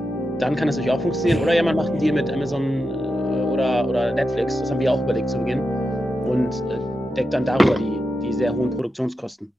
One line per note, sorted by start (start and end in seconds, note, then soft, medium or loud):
0.00 2.58 A#1 medium
0.00 2.58 G3 soft
0.00 0.20 D4 medium
0.00 0.37 G4 medium
0.00 2.59 G4 soft
0.18 0.52 C4 medium
0.53 1.25 A#3 medium
0.53 1.57 A#4 medium
1.23 1.60 A3 medium
1.58 2.46 G3 medium
1.58 1.96 C5 medium
1.95 2.36 A#4 medium
2.37 2.76 A4 medium
2.75 7.06 C2 medium
2.75 3.75 G3 medium
2.75 3.81 D#4 medium
2.75 3.75 G4 medium
2.75 5.86 G4 medium
3.78 4.80 G3 soft
3.78 4.48 C4 medium
3.78 4.81 G4 soft
4.47 4.84 D4 medium
4.82 7.06 G3 medium
4.82 5.56 C4 medium
4.82 6.30 G4 medium
5.54 5.91 A#3 medium
5.89 6.69 A3 medium
5.89 6.94 A4 medium
6.28 7.10 A4 soft
6.70 7.10 G3 soft
7.10 8.79 D2 soft
7.10 8.79 G3 soft
7.10 8.79 D4 medium
7.10 8.13 G4 soft
7.10 8.79 A#4 soft
8.23 8.58 G4 soft
8.61 8.79 A4 soft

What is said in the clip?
dann kann das natürlich auch funktionieren. Oder jemand macht einen Deal mit Amazon äh, oder, oder Netflix, das haben wir auch überlegt zu Beginn, und äh, deckt dann darüber die, die sehr hohen Produktionskosten.